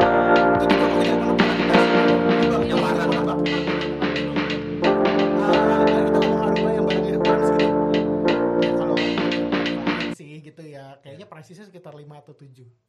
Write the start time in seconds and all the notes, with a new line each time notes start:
Already playing: A#1 F3 D4 G4
0.00 A#3 D4, kick, closed hi-hat
0.05 A#4
0.35 A#1, closed hi-hat
0.55 kick
0.70 snare, closed hi-hat
1.04 closed hi-hat
1.39 snare, open hi-hat
1.60 snare
1.69 F3 A#3
1.74 D4, snare, open hi-hat
1.78 A#4
1.95 snare
2.08 F1, closed hi-hat
2.29 snare
2.42 D2, closed hi-hat
2.62 kick
2.73 F3 A3
2.77 D2 D4, closed hi-hat
2.82 A4
3.12 closed hi-hat
3.46 open hi-hat
3.67 snare
3.81 closed hi-hat
4.02 snare
4.16 closed hi-hat
4.36 snare
4.50 closed hi-hat
4.82 F3 A3 D4, closed hi-hat
4.87 G4
5.05 snare
5.19 closed hi-hat
5.49 F3 A3
5.53 D2 D4, closed hi-hat
5.57 A4
5.87 closed hi-hat
6.22 closed hi-hat
6.56 closed hi-hat
6.90 closed hi-hat
7.21 F3 A3
7.25 D4, closed hi-hat
7.29 A4
7.59 closed hi-hat
7.94 closed hi-hat
8.25 F3 A#3, closed hi-hat
8.29 A#1 D4
8.33 A#4
8.62 closed hi-hat
8.97 open hi-hat
9.18 snare
9.32 closed hi-hat
9.52 snare
9.66 closed hi-hat
9.87 snare
10.00 closed hi-hat